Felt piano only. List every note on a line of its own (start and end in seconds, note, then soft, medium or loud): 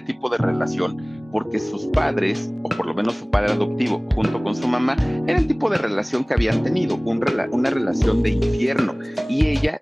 0.00 0.32 D#3 medium
0.00 0.33 A#3 medium
0.00 0.34 C#4 medium
0.00 0.38 F#4 medium
0.39 1.83 D#3 medium
0.39 1.84 A#3 medium
0.39 1.18 C#4 medium
0.44 1.19 F#4 medium
1.45 1.57 F4 soft
1.45 1.57 A#4 medium
1.57 1.81 D#4 medium
1.57 1.80 G#4 medium
1.82 1.94 C#4 soft
1.82 2.18 F#4 medium
1.92 3.36 A#2 medium
1.92 3.37 A#3 medium
1.92 3.38 C#4 medium
1.97 2.05 G4 medium
2.04 3.42 G#4 medium
3.43 4.21 A#2 medium
3.43 4.22 A#3 medium
3.43 4.23 C#4 medium
3.49 4.24 G#4 medium
4.21 4.93 E3 medium
4.21 4.94 B3 medium
4.21 4.95 D4 medium
4.26 4.96 G4 medium
4.97 6.40 D#3 medium
4.97 6.41 A#3 medium
4.97 6.42 C#4 medium
5.03 6.43 F#4 medium
6.50 7.93 D#3 medium
6.50 6.89 A#3 medium
6.50 6.90 C#4 medium
6.55 6.61 F4 medium
6.62 6.94 F#4 medium
7.16 7.27 F4 medium
7.16 7.27 A#4 medium
7.28 7.51 D#4 medium
7.28 7.51 G#4 medium
7.52 7.65 C#4 medium
7.52 7.64 F#4 medium
7.66 7.89 C4 medium
7.66 7.89 F4 medium
7.89 8.00 A#3 medium
7.89 8.25 D#4 medium
8.00 9.44 A#2 medium
8.00 9.45 A#3 medium
8.00 9.45 C#4 medium
8.05 9.46 G#4 medium